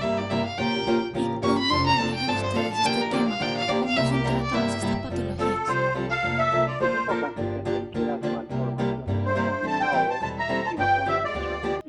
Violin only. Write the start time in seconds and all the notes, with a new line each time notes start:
0.01 E5
0.18 D5
0.30 E5
0.45 F5
0.58 G5
1.43 C#6
1.58 B5
1.70 C6
1.86 A#5
1.99 A5
2.14 G5
2.28 A5
2.43 C5
2.56 F5
2.73 A5
2.85 G5
3.01 A#4
3.12 D5
3.28 F5
3.42 G5
3.57 F5
3.69 D5
3.84 F5
3.97 E5
4.12 G4
4.25 A#4
4.42 D5
4.54 E5
5.38 C4
5.64 F4
6.09 A4
6.36 A4
6.67 F4
6.80 F4
7.08 D4
9.26 E4
9.66 C5
9.82 C5
10.10 C5
10.21 C5
10.37 E5
10.65 C5
10.77 B4
11.06 G4
11.24 F4